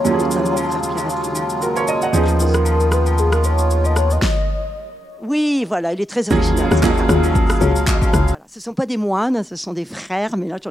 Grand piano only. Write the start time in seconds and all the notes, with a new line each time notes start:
0.04 D#2 F#3 A#3 C#4 F4 G4
0.14 G#4
1.62 F#4 A#4
1.76 A#4 C#5
1.88 D#5
2.03 D#5 F#5
2.13 F3 B3 C#4 D#4 G#4
6.31 F#3 A#3 C#4 F4 G#4
6.83 F#3 A#3 C#4 F4 G#4